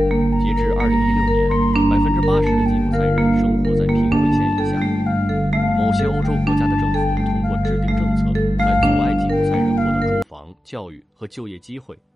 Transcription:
Already playing: analog synth bass G1, flute G5
0.11 marimba A#3
0.32 flute A#5
0.57 marimba A#4
0.78 marimba A#3, flute A#5
1.28 marimba A#4
1.49 marimba A#3, flute C6
1.74 marimba D4, flute A#5
2.23 marimba A#4
2.44 marimba A#3, flute A5
2.66 flute G5
2.92 marimba A#4, flute F5
3.18 marimba A#3
3.65 marimba A#4
3.87 marimba A#3, flute G5
4.11 analog synth bass G1, marimba D4, flute A5
4.58 marimba A4, flute G5
4.82 marimba A3
5.06 flute F5
5.29 marimba A4
5.52 marimba A3, flute F5
5.99 marimba A4
6.23 marimba A3, flute G5
6.47 marimba D4, flute A5
6.94 marimba A4, flute G5
7.17 marimba A3
7.43 flute F5
7.65 marimba A4
7.88 marimba A3, flute F5
8.35 marimba A4
8.59 marimba A3, flute F5
8.83 analog synth bass G1, marimba D4
9.30 marimba A#4, flute G5
9.54 marimba A#3
9.77 flute F5
10.02 marimba A#4

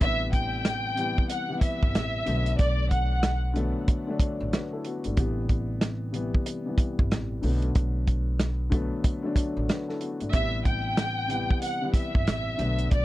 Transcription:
Already playing: upright piano A3 D4
0.00 upright bass A1, upright piano C3 E3 G3 B3, violin section E5, kick, closed hi-hat
0.33 violin section G5, kick, closed hi-hat
0.65 cross-stick, snare, closed hi-hat
0.95 upright piano C3 E3 G3 B3, closed hi-hat
1.18 kick
1.29 violin section F#5, closed hi-hat
1.49 upright piano C3 E3 G3 B3
1.61 violin section E5, kick, closed hi-hat
1.83 upright bass G1, kick
1.95 upright bass A1, cross-stick, snare, closed hi-hat
2.25 upright bass B1, upright piano D3 F#3 A3 B3, closed hi-hat
2.46 closed hi-hat
2.59 upright bass B1, violin section D5, kick, closed hi-hat
2.91 violin section F#5, kick, closed hi-hat
3.23 cross-stick, snare, closed hi-hat
3.53 upright piano D3 F#3 A3 B3, closed hi-hat
3.88 kick, closed hi-hat
4.07 upright piano D3 F#3 A3 D4
4.20 kick, closed hi-hat
4.40 upright bass A1
4.53 upright piano F#4 B4, cross-stick, snare, closed hi-hat
4.73 upright piano E4 A4
4.85 upright piano B3 F#4, closed hi-hat
5.04 upright bass G#1, upright piano A3 D4, closed hi-hat
5.16 upright bass A1, upright piano C3 E3 G3 B3, kick, closed hi-hat
5.49 kick, closed hi-hat
5.81 cross-stick, snare, closed hi-hat
6.12 upright piano C3 E3 G3 B3, closed hi-hat
6.35 kick
6.46 closed hi-hat
6.65 upright piano C3 E3 G3 B3
6.78 kick, closed hi-hat
6.99 upright bass G1, kick
7.11 upright bass A1, cross-stick, snare, closed hi-hat
7.41 upright bass B1, upright piano D3 F#3 A3 B3, open hi-hat
7.62 closed hi-hat
7.75 kick, closed hi-hat
8.07 kick, closed hi-hat
8.39 cross-stick, snare, closed hi-hat
8.70 upright piano D3 F#3 A3 B3, kick, closed hi-hat
9.04 kick, closed hi-hat
9.23 upright piano D3 F#3 A3 D4
9.36 kick, closed hi-hat
9.57 upright bass A1
9.69 upright piano F#4 B4, cross-stick, snare, closed hi-hat
9.89 upright piano E4 A4, snare
10.01 upright piano B3 F#4, closed hi-hat
10.20 upright bass G#1, upright piano A3 D4, closed hi-hat
10.32 upright bass A1, upright piano C3 E3 G3 B3, violin section E5, kick, closed hi-hat
10.65 violin section G5, kick, closed hi-hat
10.97 cross-stick, snare, closed hi-hat
11.28 upright piano C3 E3 G3 B3, closed hi-hat
11.51 kick
11.61 violin section F#5, closed hi-hat
11.81 upright piano C3 E3 G3 B3
11.94 violin section E5, kick, closed hi-hat
12.15 upright bass G1, kick
12.27 upright bass A1, cross-stick, snare, closed hi-hat
12.57 upright bass B1, upright piano D3 F#3 A3 B3, closed hi-hat
12.78 closed hi-hat
12.91 upright bass B1, violin section D5, kick, closed hi-hat

